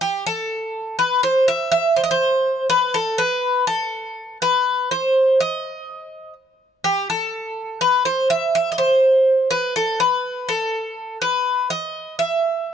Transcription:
0.01 G4
0.26 A4
0.99 B4
1.23 C5
1.48 E5
1.72 E5
1.96 C5
2.04 D#5
2.11 C5
2.70 B4
2.94 A4
3.18 B4
3.67 A4
4.42 B4
4.91 C5
5.40 D#5
6.84 G4
7.10 A4
7.81 B4
8.05 C5
8.30 E5
8.55 E5
8.72 D#5
8.78 C5
9.51 B4
9.76 A4
10.00 B4
10.49 A4
11.22 B4
11.70 D#5
12.19 E5

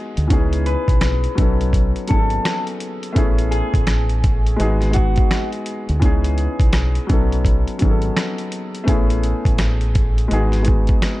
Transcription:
Already playing: G#3 B3 D#4 F#4 G#4
0.17 D2, closed hi-hat
0.28 C#2 E3 B3 C#4 D#4, kick, closed hi-hat
0.33 G#4
0.53 closed hi-hat
0.66 B4, closed hi-hat
0.88 B1, kick, closed hi-hat
1.01 cross-stick, snare, closed hi-hat
1.24 closed hi-hat
1.35 B1 F#3 B3 C#4 D#4, kick, closed hi-hat
1.40 A4
1.61 closed hi-hat
1.73 kick, closed hi-hat
1.96 closed hi-hat
2.07 G#1 F#3 B3 C#4 D#4 A4, kick, closed hi-hat
2.12 G#4
2.19 A4
2.30 closed hi-hat
2.45 cross-stick, snare, closed hi-hat
2.67 closed hi-hat
2.80 closed hi-hat
3.03 closed hi-hat
3.12 A3 B3 C#4 E4, kick, closed hi-hat
3.17 A1 G#4
3.38 closed hi-hat
3.51 G#4, closed hi-hat
3.74 A1, kick, closed hi-hat
3.87 cross-stick, snare, closed hi-hat
4.09 closed hi-hat
4.24 kick, closed hi-hat
4.46 closed hi-hat
4.56 G#1 G#3 B3 D#4 F#4, closed hi-hat
4.61 G#4
4.81 snare, closed hi-hat
4.91 G#3 B3 D#4 F#4, closed hi-hat
4.96 G#4, kick
5.16 kick, closed hi-hat
5.31 cross-stick, snare, closed hi-hat
5.52 closed hi-hat
5.66 closed hi-hat
5.89 D2, closed hi-hat
6.00 C#2 E3 B3 C#4 D#4, kick, closed hi-hat
6.04 G#4
6.24 closed hi-hat
6.38 closed hi-hat
6.60 B1, kick, closed hi-hat
6.73 cross-stick, snare, closed hi-hat
6.95 closed hi-hat
7.07 B1 F#3 B3 C#4 D#4, kick, closed hi-hat
7.12 A4
7.32 closed hi-hat
7.45 kick, closed hi-hat
7.68 closed hi-hat
7.79 F#3 B3 C#4 D#4, kick, closed hi-hat
7.83 G#1 G#4
7.90 A4
8.02 closed hi-hat
8.17 cross-stick, snare, closed hi-hat
8.38 closed hi-hat
8.52 closed hi-hat
8.75 closed hi-hat
8.84 A3 B3 C#4 E4, kick, closed hi-hat
8.88 A1 G#4
9.10 closed hi-hat
9.23 closed hi-hat
9.45 A1, kick, closed hi-hat
9.58 cross-stick, snare, closed hi-hat
9.81 closed hi-hat
9.95 kick, closed hi-hat
10.18 closed hi-hat
10.28 G#1 G#3 B3 D#4 F#4, closed hi-hat
10.33 G#4
10.52 snare, closed hi-hat
10.62 G#3 B3 D#4 F#4, closed hi-hat
10.67 G#4, kick
10.87 kick, closed hi-hat
11.02 cross-stick, snare, closed hi-hat

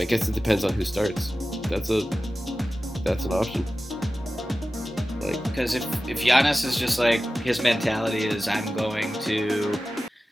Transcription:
Already playing: C#3 A#3 F4 C5
0.09 F3 A#3 C4 C#4 A#4, closed hi-hat, shekere
0.21 kick, snare, closed hi-hat, shekere
0.33 C#4, closed hi-hat, shekere
0.45 A#3, open hi-hat
0.57 F3 A#3 C4 C#4 A#4, closed hi-hat, shekere
0.69 C#4, kick, snare, closed hi-hat, shekere
0.81 A#3, closed hi-hat, shekere
0.93 F3 A#3 C4 C#4 A#4, open hi-hat
1.05 C#4, closed hi-hat, shekere
1.16 A#3, kick, snare, closed hi-hat, shekere
1.28 F3 A#3 C4 C#4 A#4, closed hi-hat, shekere
1.40 C#4, open hi-hat
1.52 A#3, closed hi-hat, shekere
1.63 F3 A#3 C4 C#4 A#4 C5, kick, snare, closed hi-hat, shekere
1.76 C#4, closed hi-hat, shekere
1.88 A#3, open hi-hat
1.99 F3 A#3 C4 C#4 A#4, closed hi-hat, shekere
2.12 C#4, kick, snare, closed hi-hat, shekere
2.23 A#3, closed hi-hat, shekere
2.35 open hi-hat
2.47 F3 A#3 C4 C#4 A#4, closed hi-hat, shekere
2.59 A#3, kick, snare, closed hi-hat, shekere
2.71 closed hi-hat, shekere
2.83 F3 A#3 C4 C#4 A#4, open hi-hat
2.95 A#3, kick, closed hi-hat, shekere
3.07 kick, snare, closed hi-hat, shekere
3.18 F3 A#3 C4 C#4 A#4, closed hi-hat, shekere
3.31 A#3, open hi-hat
3.43 closed hi-hat, shekere
3.55 D#3 F#3 A#3 C#4 D#4 F#4 A#4, kick, snare, closed hi-hat, shekere
3.67 A#3, closed hi-hat, shekere
3.78 open hi-hat
3.90 F#3 A#3 C#4 D#4 A#4, closed hi-hat, shekere
4.02 A#3, kick, snare, closed hi-hat, shekere
4.14 closed hi-hat, shekere
4.26 D#4, open hi-hat
4.38 F#3 A#3 C#4 D#4 A#4, closed hi-hat, shekere
4.50 kick, snare, closed hi-hat, shekere
4.62 D#4, closed hi-hat, shekere
4.74 F#3 A#3 C#4 D#4 A#4, open hi-hat
4.85 closed hi-hat, shekere
4.97 D#4, kick, snare, closed hi-hat, shekere
5.08 F#3 A#3 C#4 D#4 A#4, closed hi-hat, shekere
5.21 open hi-hat
5.33 D#4, closed hi-hat, shekere
5.45 F#3 A#3 C#4 D#4 A#4, kick, snare, closed hi-hat, shekere
5.56 closed hi-hat, shekere
5.69 D#4, open hi-hat
5.81 F#3 A#3 C#4 D#4 A#4, closed hi-hat, shekere
5.92 kick, snare, closed hi-hat, shekere
6.04 D#4, closed hi-hat, shekere
6.16 A#3, open hi-hat
6.28 F#3 A#3 C#4 D#4 A#4, closed hi-hat, shekere
6.39 D#4, kick, snare, closed hi-hat, shekere
6.52 A#3, closed hi-hat, shekere
6.64 F#3 A#3 C#4 D#4 F#4 G#4, open hi-hat
6.75 F#3 A#3 C#4 D#4 G#4, kick, shekere
6.88 C#5, kick, snare, closed hi-hat, shekere
7.00 F#3 A#3 C#4 D#4 G#4, closed hi-hat, shekere
7.12 A#3, open hi-hat
7.23 F#3 A#3 C#4 D#4 A#4, closed hi-hat, shekere
7.35 C#3 F3 A#3 C4 C#4 F4 A#4 C5, kick, snare, closed hi-hat, riser, shekere
7.47 closed hi-hat, shekere
7.59 C#4, snare, open hi-hat
7.71 F3 A#3 C4 C#4 A#4, closed hi-hat, shekere
7.83 kick, snare, closed hi-hat, shekere
7.95 C#4, closed hi-hat, shekere
8.07 A#3, snare, open hi-hat
8.19 F3 A#3 C4 C#4 A#4, closed hi-hat, shekere
8.31 C#4, kick, snare, closed hi-hat, shekere
8.42 A#3, closed hi-hat, shekere
8.54 F3 A#3 C4 C#4 A#4, snare, open hi-hat
8.66 C#4, closed hi-hat, shekere
8.78 A#3, kick, snare, closed hi-hat, shekere
8.90 F3 A#3 C4 C#4 A#4, closed hi-hat, shekere
9.02 C#4, snare, open hi-hat
9.14 A#3, closed hi-hat, shekere
9.26 F3 A#3 C4 C#4 A#4, kick, snare, closed hi-hat, shekere
9.38 C#4, closed hi-hat, shekere
9.50 A#3, snare, open hi-hat
9.62 F3 A#3 C4 C#4 A#4, closed hi-hat, shekere
9.73 C#4, kick, snare, closed hi-hat, shekere
9.85 A#3, closed hi-hat, shekere
9.97 snare, open hi-hat

